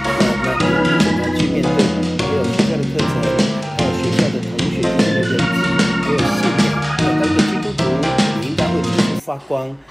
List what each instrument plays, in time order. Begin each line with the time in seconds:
Already playing: fingered electric bass C#2, tonewheel organ F5 A#5 C#6
0.04 upright piano A#3 C#4 F4 A#4 C#5, ride
0.20 fingered electric bass C2, snare, ride
0.44 tonewheel organ D#6, ride
0.60 fingered electric bass C#2, upright piano C#3 B3 C#4 F4 G#4 A#4, tonewheel organ F3 B3 D#4 G#5 B5 F6, kick, ride
0.66 upright piano B4
0.85 fingered electric bass D#2, ride
1.00 fingered electric bass F2, snare, ride
1.23 ride
1.39 fingered electric bass C#2, kick, ride
1.63 upright piano B3 C#4 F4 G#4 B4, ride
1.79 fingered electric bass F1, snare, ride
2.03 snare, ride
2.19 fingered electric bass F#1, tonewheel organ F#3 A#3 C#4, upright piano A#3 C#4 F#4 A#4 C#5, kick, ride
2.44 fingered electric bass A#1, ride
2.52 snare
2.59 fingered electric bass C#2, snare, ride
2.83 ride
2.98 fingered electric bass C2, upright piano C3 C4 E4 G4 A#4 C5, tonewheel organ E3 A#3 D4, kick, ride
3.23 upright piano C4 E4 G4 A#4 C5, ride
3.39 fingered electric bass G1, upright piano G4 E5, snare, ride
3.62 upright piano A#4 G5, ride
3.78 fingered electric bass F1, tonewheel organ F3 A3 C4, upright piano C4 F4 G#4 C5 F5, kick, ride
3.84 upright piano A4
4.03 fingered electric bass A1, ride
4.11 snare
4.19 fingered electric bass A#1, kick, snare, ride
4.43 ride
4.58 fingered electric bass C2, kick, ride
4.83 upright piano C4 F4 A4 C5 D#5, ride
4.99 fingered electric bass A1, tonewheel organ A6, snare, ride
5.23 tonewheel organ F#6, snare, ride
5.37 fingered electric bass A#1, upright piano A#2 C#4 F4 A#4 C#5 F5, tonewheel organ F3 A#3 C#4 A#5 C#6 F6, kick, ride, tambourine
5.64 fingered electric bass C#2, ride, tambourine
5.70 tonewheel organ A#5 C#6 F6
5.78 fingered electric bass C2, snare, clap, ride, tambourine
6.02 tonewheel organ D#6, ride, tambourine
6.18 fingered electric bass A#1, upright piano A#2 F4 G#4 A#4 D5 F5, tonewheel organ G#3 C4 D4 F5 G#5 D6, kick, ride, tambourine
6.43 upright piano F4 G#4 A#4 D5 F5, clap, ride, tambourine
6.50 tonewheel organ F5 G#5 D6
6.58 fingered electric bass D2, snare, clap, ride, tambourine
6.82 tonewheel organ F#5 A#5 D#6, snare, ride, tambourine
6.98 fingered electric bass D#2, upright piano D#3 D#4 F#4 A#4 D#5 F5, tonewheel organ F#3 A#3 D#4, kick, ride, tambourine
7.04 upright piano F#5
7.23 fingered electric bass F#2, ride, tambourine
7.38 fingered electric bass D#2, snare, clap, ride, tambourine
7.62 fingered electric bass C#2, ride, tambourine
7.78 fingered electric bass C2, upright piano C3 E4 G4 A#4 C5 E5, tonewheel organ E3 A#3 D4, kick, ride, tambourine
8.03 upright piano E4 G4 A#4 C5 G5, clap, ride, tambourine
8.18 fingered electric bass G1, snare, clap, ride, tambourine
8.42 ride, tambourine
8.58 fingered electric bass F1, tonewheel organ F3 A#3 C4, upright piano C4 F4 A#4 C5 E5, kick, ride, tambourine
8.63 upright piano F5
8.82 fingered electric bass A1, upright piano D#6, ride, tambourine
8.91 snare
8.98 fingered electric bass A#1, upright piano D#5 C6, snare, clap, ride, tambourine